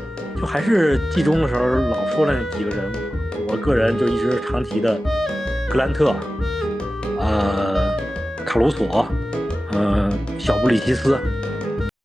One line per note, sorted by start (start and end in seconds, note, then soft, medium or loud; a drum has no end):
0.00 0.20 A#1 medium
0.00 0.37 A#4 medium
0.17 0.32 G3 soft
0.17 0.32 A#3 medium
0.17 0.33 D#4 soft
0.17 davul high medium
0.22 0.33 G4 medium
0.22 davul high soft
0.35 0.49 D#2 medium
0.35 0.59 G4 medium
0.35 davul low medium
0.57 0.70 G3 medium
0.57 0.71 A#3 medium
0.57 0.71 D#4 medium
0.57 0.77 A#4 medium
0.57 davul high medium
0.61 0.71 G4 medium
0.75 0.88 G3 medium
0.75 0.88 A#3 medium
0.75 0.89 D#4 medium
0.75 0.89 G4 medium
0.75 0.96 B4 medium
0.75 davul high medium
0.84 davul high soft
0.91 1.17 D#2 medium
0.91 1.18 A#4 loud
0.91 davul low loud
1.03 davul high soft
1.15 1.29 G3 medium
1.15 1.30 A#3 medium
1.15 1.36 C#5 loud
1.15 davul high medium
1.19 1.30 D#4 medium
1.19 1.30 G4 medium
1.24 davul high soft
1.32 1.59 A#1 medium
1.32 1.60 B4 medium
1.32 davul high medium
1.55 1.69 G3 soft
1.55 1.69 A#3 soft
1.55 1.70 D#4 soft
1.55 davul high medium
1.59 1.70 G4 medium
1.59 1.77 C#5 loud
1.64 davul high soft
1.73 1.88 D#2 medium
1.73 2.31 D#5 loud
1.73 davul low medium
1.94 2.08 G3 medium
1.94 2.08 A#3 medium
1.94 2.08 D#4 medium
1.94 2.08 G4 medium
1.94 davul high medium
2.11 2.24 G3 medium
2.11 2.24 A#3 medium
2.11 2.25 D#4 medium
2.11 2.25 G4 medium
2.11 davul high medium
2.21 davul high soft
2.29 2.54 E2 medium
2.29 2.54 B4 loud
2.29 davul low medium
2.41 davul high soft
2.52 2.66 G#3 medium
2.52 2.66 B3 medium
2.52 2.66 E4 medium
2.52 2.67 G#4 medium
2.52 2.73 A#4 medium
2.52 davul high medium
2.63 davul high soft
2.71 2.96 B1 medium
2.71 3.09 B4 loud
2.71 davul high medium
2.94 3.07 G#3 medium
2.94 3.07 B3 soft
2.94 3.08 E4 medium
2.94 3.08 G#4 medium
2.94 davul high medium
3.03 davul high soft
3.09 3.15 B4 medium
3.09 davul low medium
3.13 3.26 E2 medium
3.13 3.33 A#4 medium
3.32 3.45 G#3 medium
3.32 3.46 B3 medium
3.32 3.46 E4 soft
3.32 3.46 G#4 medium
3.32 davul high medium
3.49 3.62 G#3 medium
3.49 3.62 B3 medium
3.49 3.63 E4 medium
3.49 3.63 G#4 medium
3.49 3.61 A#4 medium
3.49 davul high medium
3.57 davul high soft
3.62 3.72 A#4 medium
3.62 davul low loud
3.69 3.93 G#1 loud
3.69 4.88 G#4 loud
3.77 davul high soft
3.88 4.03 G#3 medium
3.88 4.03 B3 medium
3.88 4.03 D#4 medium
3.88 4.03 G#4 medium
3.88 davul high medium
3.98 davul high soft
4.07 4.34 D#2 medium
4.07 davul high medium
4.19 davul high soft
4.31 4.44 G#3 medium
4.31 4.44 B3 medium
4.31 4.44 D#4 medium
4.31 4.44 G#4 medium
4.31 davul high medium
4.40 davul high soft
4.49 4.62 G#1 medium
4.49 davul low medium
4.61 davul high soft
4.70 4.82 G#3 medium
4.70 4.82 B3 medium
4.70 4.82 D#4 medium
4.70 4.83 G#4 medium
4.70 davul high medium
4.80 davul high soft
4.87 4.99 G#3 medium
4.87 4.99 B3 medium
4.87 5.00 D#4 medium
4.87 5.00 G#4 medium
4.87 davul high medium
4.96 davul high soft
5.04 5.29 D#2 medium
5.04 5.28 D#5 loud
5.04 davul low loud
5.17 davul high soft
5.26 5.39 G3 medium
5.26 5.40 A#3 medium
5.26 5.40 D#4 medium
5.26 5.40 G4 medium
5.26 5.69 C#5 loud
5.26 davul high medium
5.39 davul high soft
5.45 5.69 A#1 medium
5.45 davul high medium
5.67 5.79 G3 soft
5.67 5.80 A#3 soft
5.67 5.80 D#4 soft
5.67 5.80 G4 medium
5.67 5.86 B4 medium
5.67 davul high medium
5.78 davul high soft
5.85 6.18 D#2 medium
5.85 6.23 A#4 medium
5.85 davul low loud
5.97 davul high soft
6.06 6.18 G3 medium
6.06 6.18 A#3 medium
6.06 6.18 D#4 medium
6.06 6.19 G4 medium
6.06 davul high medium
6.14 davul high soft
6.22 6.34 G3 medium
6.22 6.35 A#3 medium
6.22 6.35 D#4 medium
6.22 6.41 G4 medium
6.22 6.35 G4 medium
6.22 davul high medium
6.30 davul high soft
6.38 6.65 D#2 medium
6.38 6.63 A#4 loud
6.38 davul low medium
6.51 davul high soft
6.62 6.74 G3 medium
6.62 6.75 A#3 medium
6.62 6.75 D#4 medium
6.62 6.75 G4 medium
6.62 6.82 G#4 medium
6.71 davul high soft
6.80 7.05 A#1 medium
6.80 7.05 G4 medium
6.80 davul high medium
7.03 7.15 G3 soft
7.03 7.15 A#3 medium
7.03 7.16 D#4 soft
7.03 7.16 G4 medium
7.03 7.23 G#4 medium
7.03 davul high medium
7.11 davul high soft
7.19 7.54 D#2 loud
7.19 7.62 A#4 loud
7.19 davul low medium
7.30 davul high soft
7.41 7.53 G3 medium
7.41 7.53 A#3 medium
7.41 7.53 D#4 medium
7.41 7.54 G4 medium
7.41 davul high medium
7.51 davul high soft
7.57 7.69 G3 medium
7.57 7.70 A#3 medium
7.57 7.70 D#4 medium
7.57 7.70 G4 medium
7.57 davul high medium
7.67 davul high soft
7.74 7.99 A#1 medium
7.74 8.00 D#5 loud
7.74 davul low loud
7.87 davul high soft
7.96 8.09 E3 medium
7.96 8.10 A#3 medium
7.96 8.10 C#4 medium
7.96 8.10 E4 medium
7.96 8.40 C#5 loud
7.96 davul high medium
8.07 davul high soft
8.16 8.40 E2 medium
8.16 davul high medium
8.37 8.50 E3 medium
8.37 8.50 A#3 soft
8.37 8.50 C#4 soft
8.37 8.50 E4 medium
8.37 8.58 B4 medium
8.37 davul high medium
8.48 davul high soft
8.55 8.88 A#1 medium
8.55 8.93 A#4 medium
8.55 davul low loud
8.68 davul high soft
8.75 8.87 E3 medium
8.75 8.87 A#3 soft
8.75 8.88 C#4 medium
8.75 8.88 E4 medium
8.75 davul high medium
8.85 davul high soft
8.92 9.04 E3 medium
8.92 9.05 A#3 medium
8.92 9.05 C#4 medium
8.92 9.05 E4 medium
8.92 9.10 G4 medium
8.92 davul high medium
9.03 davul high soft
9.09 9.34 A#1 medium
9.09 9.35 A#4 loud
9.09 davul low loud
9.22 davul high soft
9.32 9.44 E3 medium
9.32 9.45 A#3 medium
9.32 9.45 C#4 medium
9.32 9.45 E4 medium
9.32 9.56 G#4 medium
9.32 davul high medium
9.49 9.73 E2 medium
9.49 davul high medium
9.55 10.05 A#4 medium
9.72 9.84 E3 medium
9.72 9.84 A#3 soft
9.72 9.85 C#4 soft
9.72 9.85 E4 medium
9.72 davul high medium
9.82 davul high soft
9.90 10.22 A#1 loud
9.90 davul low loud
10.11 10.22 E3 medium
10.11 10.22 A#3 medium
10.11 10.23 C#4 medium
10.11 10.23 E4 medium
10.11 davul high medium
10.19 davul high soft
10.27 10.39 E3 medium
10.27 10.39 A#3 medium
10.27 10.39 C#4 medium
10.27 10.40 E4 medium
10.27 davul high medium
10.43 10.68 G#1 medium
10.43 10.70 D#5 loud
10.43 davul low loud
10.55 davul high soft
10.65 10.78 D#3 medium
10.65 10.78 G#3 medium
10.65 10.79 B3 medium
10.65 10.79 D#4 medium
10.65 11.10 C#5 loud
10.65 davul high medium
10.74 davul high soft
10.82 davul high medium
10.86 11.10 D#2 medium
11.05 11.19 D#3 soft
11.05 11.19 G#3 soft
11.05 11.20 B3 soft
11.05 11.20 D#4 medium
11.05 davul high medium
11.09 11.27 B4 loud
11.15 davul high soft
11.23 11.57 G#1 loud
11.23 11.66 A#4 loud
11.23 davul low loud
11.34 davul high soft
11.43 11.57 D#3 medium
11.43 11.57 G#3 medium
11.43 11.58 B3 medium
11.43 davul high medium
11.48 11.58 D#4 medium
11.53 davul high soft
11.61 11.73 D#3 medium
11.61 11.74 G#3 medium
11.61 11.74 B3 medium
11.61 11.74 D#4 medium
11.61 11.79 G#4 medium
11.61 davul high medium
11.70 davul high soft
11.77 11.89 G#1 loud
11.77 11.89 A#4 loud
11.77 davul low medium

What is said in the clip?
就还是季中的时候老说的那几个人物吧。我个人就一直常提的格兰特，呃，卡鲁索。呃，小布里奇斯，